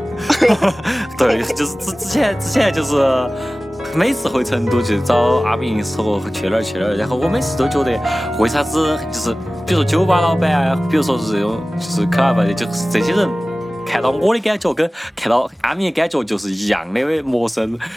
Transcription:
Already playing: D#2 A#2 F#3 A#3 F#4 G#4 A#4
0.11 C4
0.32 F#4
0.55 C4
0.77 F#4
1.00 C4
1.23 F#4 A#4
1.43 C4
1.67 F#3
1.88 A#2
2.10 C#2 C#5
2.31 G#2
2.54 G#3 E5
2.77 A#3
2.97 E4 D#5
3.16 G#4
3.40 E4
3.61 G#4
3.79 E4 C#5
4.02 A#3
4.25 G#3
4.47 G#2
4.67 F#2 B4
4.91 C#3
5.11 F#3 A4
5.34 C#4
5.54 D#4
5.74 F#4
5.96 D#4
6.16 F#4
6.35 D#4 C#5
6.58 C#4
6.79 F#3
7.00 C#3
7.22 D#2 D#5
7.42 A#2
7.61 F#3 F#5
7.83 C4
8.04 D#4 F5
8.25 F#4
8.45 D#4
8.66 F#4
8.84 D#4 D#5
9.04 C4
9.24 F#3
9.46 A#2
9.68 G#2 C#5
9.88 D#3
10.09 F3 B4
10.30 B3
10.53 D#4
10.73 F4
10.94 D#4
11.13 F4
11.33 D#4
11.52 B3
11.72 F3
11.93 D#3
12.12 A#2 D5
12.35 F3
12.56 G#3
12.79 C4
13.00 F4 A#4
13.23 C4
13.47 F4
13.69 C4
13.93 F4 G#4
14.19 C4

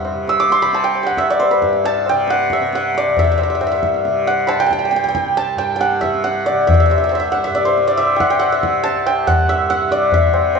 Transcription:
Already playing: C2 G2 C3 E5 F#5
0.05 tabla na
0.12 C3
0.28 E6, tabla te
0.40 D6
0.50 C6, tabla te
0.61 C3 B5
0.73 A5, tabla te
0.84 G5
0.95 tabla na
1.03 F#5 G5
1.11 C2
1.17 E5, tabla ke
1.30 D5
1.40 C5, tabla te
1.51 B4, tabla te
1.61 G2, tabla ke
1.73 tabla te
1.84 A5, tabla tin
2.06 G5, tabla na
2.11 C3
2.27 F#5, tabla te
2.39 tabla te
2.50 E5, tabla ke
2.60 C3, tabla te
2.73 F#5, tabla te
2.95 D5, tabla te
3.08 C2
3.17 E5, tabla tin, tabla ge
3.24 E5
3.32 E5
3.38 E5, tabla na
3.43 E5
3.50 E5
3.55 G2 E5
3.61 E5, tabla na
3.67 E5
3.72 E5
3.83 tabla ke
3.94 tabla te
4.05 C3, tabla te
4.27 F#5, tabla te
4.47 A5 B5, tabla na
4.56 C3 G5
4.66 G5
4.71 G5, tabla ke
4.79 G5
4.85 G5
4.91 G5, tabla te
4.96 G5
5.04 C2 G5, tabla te
5.08 G5
5.15 G5, tabla ke
5.26 tabla te
5.37 A5, tabla tin
5.55 G2 G5, tabla na
5.76 G5
5.81 F#5, tabla te
5.92 tabla te
6.01 C3 E5, tabla ke
6.14 tabla te
6.24 F#5, tabla te
6.46 D5, tabla te
6.52 C3
6.67 E5, tabla tin, tabla ge
6.74 E5
6.80 E5
6.86 E5
6.90 E5, tabla na
6.98 C2 E5
7.04 E5
7.09 E5, tabla na
7.15 E5
7.20 E5
7.32 F#5, tabla te
7.44 G2 E5
7.55 D5, tabla te
7.65 C5
7.77 tabla te
7.88 D5
7.97 C3 E5, tabla na
8.16 F#5 G5, tabla ke
8.30 G5
8.39 F#5, tabla na
8.45 C3
8.52 E5
8.63 tabla ke
8.84 A5, tabla tin
8.94 C2
9.06 G5, tabla na
9.27 F#5, tabla na, tabla ge
9.42 G2
9.49 E5, tabla te
9.70 F#5, tabla te
9.89 C3 D5, tabla te
10.12 E5, tabla tin, tabla ge
10.34 C3, tabla na
10.55 tabla na

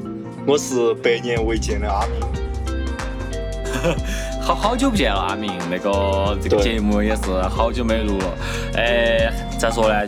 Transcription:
Already playing: A#2 F3 G#3 A#3 C4 C5
0.05 E4
0.24 A#2 C4 C#4 A#4
0.37 A#2 A#3 C4 A#4
0.58 C4
0.71 G4
1.04 C3 G3 A#3 E4 G4
1.36 C2 C4, kick, closed hi-hat, impact, shaker
1.56 closed hi-hat, shaker
1.69 C4, darbuka tek, shaker
1.76 G4 A#4
1.89 darbuka ka, low woodblock, shaker
2.02 A#4, clap, closed hi-hat, shaker
2.22 closed hi-hat, darbuka ka, darbuka dum, low woodblock, shaker
2.33 A#3 E4 G4 A#4, kick, shaker
2.54 closed hi-hat, darbuka dum, shaker
2.67 E4 C5, closed hi-hat, shaker
2.85 A#3 E4 A#4, closed hi-hat, darbuka tek, shaker
2.92 E5
2.99 G1 A#3 C4 E4 A#4, kick, clap, darbuka ka, shaker
3.19 darbuka ka, darbuka tek, darbuka dum, shaker
3.32 A#4 E5, closed hi-hat, shaker
3.52 closed hi-hat, shaker
3.63 A#3 E4 G4, shaker
3.85 closed hi-hat, shaker
3.97 C4 E5, kick, closed hi-hat, shaker
4.18 closed hi-hat, shaker
4.30 C4, shaker
4.49 darbuka ka, low woodblock, shaker
4.62 A#4 C#5, clap, closed hi-hat, shaker
4.82 closed hi-hat, darbuka ka, low woodblock, shaker
4.95 A#3 E4 G4, kick, shaker
5.15 closed hi-hat, darbuka dum, shaker
5.28 E4 C5, closed hi-hat, darbuka ka, shaker
5.47 A#3 E4 A#4, closed hi-hat, low woodblock, shaker
5.59 A#3 C4 E4 A#4, clap, darbuka tek, shaker
5.81 darbuka ka, shaker
5.93 E2 A#4, closed hi-hat, shaker
6.01 G#4
6.11 A#4, closed hi-hat, shaker
6.24 C4 G4, kick, darbuka ka, darbuka tek, shaker
6.28 G#3
6.45 closed hi-hat, darbuka dum, shaker
6.58 A#1 A#3 C4, kick, closed hi-hat, shaker
6.78 closed hi-hat, shaker
6.91 C4, darbuka tek, shaker
7.07 F3, darbuka ka, low woodblock
7.11 shaker
7.24 A#4, clap, closed hi-hat, shaker
7.42 closed hi-hat, darbuka ka, darbuka dum, low woodblock, shaker
7.55 G#3 C4 G4 C5, kick, shaker
7.75 closed hi-hat, darbuka dum, shaker
7.89 E4 C#5, closed hi-hat, shaker
8.07 C4 C#4 A#4, closed hi-hat, darbuka tek, shaker
8.20 F1 C3 C4 A#4, kick, clap, darbuka ka, shaker
8.40 darbuka ka, darbuka tek, darbuka dum, shaker
8.54 A#4 C#5, closed hi-hat, shaker
8.73 closed hi-hat, shaker
8.84 C3 G4, shaker
8.89 G#3
9.06 closed hi-hat, shaker
9.19 C4 F5, kick, closed hi-hat, shaker
9.38 closed hi-hat, shaker
9.52 C4 F5, shaker
9.71 darbuka ka, low woodblock, shaker
9.84 A#4, clap, closed hi-hat, shaker

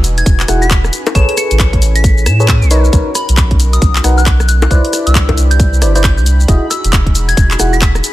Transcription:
Already playing: E1 D#4 F#4 B4 G#5
0.04 open hi-hat, shaker
0.18 G#6, closed hi-hat, shaker
0.26 E1, kick, closed hi-hat, shaker
0.40 clap, shaker
0.48 E1 E4 F#4 G#4 F#5, cross-stick, open hi-hat, shaker
0.62 B6, shaker
0.71 kick, clap, closed hi-hat, shaker
0.84 cross-stick, shaker
0.93 C#4 E4, open hi-hat, shaker
1.07 high bongo, shaker
1.15 A1 G#4 A4 B4 C#5 E7, kick, closed hi-hat, shaker
1.29 E7, open hi-hat
1.37 C#7, cross-stick, open hi-hat, shaker
1.51 A1, closed hi-hat, shaker
1.59 kick, clap, closed hi-hat, shaker
1.73 kick, closed hi-hat
1.82 open hi-hat, shaker
1.96 B6, closed hi-hat, shaker
2.04 kick, closed hi-hat, shaker
2.18 shaker
2.26 A2 E7, cross-stick, open hi-hat, shaker
2.40 G#4 A4 B4 C#5, shaker
2.48 kick, clap, closed hi-hat, shaker
2.62 B1, shaker
2.71 D#4 F#4 A#4 B4 C#5, open hi-hat, shaker
2.84 shaker
2.93 B1 D#4 A#4 B4 C#5, kick, closed hi-hat, shaker
3.15 B5, cross-stick, open hi-hat, shaker
3.29 B1, closed hi-hat, shaker
3.37 kick, clap, closed hi-hat, shaker
3.51 kick, closed hi-hat
3.60 open hi-hat, shaker
3.73 D#6, closed hi-hat, shaker
3.82 B1, kick, closed hi-hat, shaker
3.96 clap, shaker
4.04 B1 D#4 A#4 B4 F#5, cross-stick, open hi-hat, shaker
4.18 F#6, shaker
4.26 kick, clap, closed hi-hat, shaker
4.40 cross-stick, shaker
4.48 F#6, open hi-hat, shaker
4.62 F#6, high bongo, shaker
4.71 C2 D4 E4 G4 B4 C5 D5 B5 F#6, kick, closed hi-hat, shaker
4.85 open hi-hat
4.93 cross-stick, open hi-hat, shaker
5.06 C2 E6, closed hi-hat, shaker
5.15 kick, clap, closed hi-hat, shaker
5.29 kick, closed hi-hat, high bongo
5.38 open hi-hat, shaker
5.51 G6, closed hi-hat, shaker
5.60 kick, closed hi-hat, shaker
5.73 shaker
5.82 G1 E4 B4 C5 D5, cross-stick, open hi-hat, shaker
5.95 E4 B4 C5 D5 G6, closed hi-hat, shaker
6.04 G6, kick, clap, closed hi-hat, shaker
6.17 C2 G6, shaker
6.26 open hi-hat, shaker
6.40 shaker
6.48 E1 D#4 E4 F#4 G#4 D#5, kick, closed hi-hat, shaker
6.70 E6, cross-stick, open hi-hat, shaker
6.84 E1, closed hi-hat, shaker
6.93 kick, clap, closed hi-hat, shaker
7.06 kick, closed hi-hat
7.15 open hi-hat, shaker
7.29 G#6, closed hi-hat, shaker
7.37 E1, kick, closed hi-hat, shaker
7.51 clap, shaker
7.59 E1 E4 F#4 G#4 F#5, cross-stick, open hi-hat, shaker
7.73 B6, shaker
7.82 kick, clap, closed hi-hat, shaker
7.95 cross-stick, shaker
8.04 C#4 E4, open hi-hat, shaker

